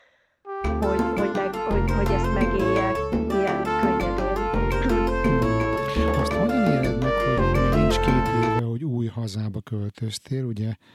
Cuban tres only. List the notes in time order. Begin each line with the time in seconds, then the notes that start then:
0.82 A4
1.18 D4
1.54 F4
1.89 C5
2.06 F4
2.24 C5
2.59 E4
2.95 A4
3.30 D5
3.65 A4
4.01 D4
4.36 F4
4.72 C5
4.89 F4
5.07 C5
5.42 E4
5.77 A4
6.14 D5
6.49 A4
6.84 D4
7.20 F4
7.55 C5
7.73 F4
7.90 C5
8.26 E4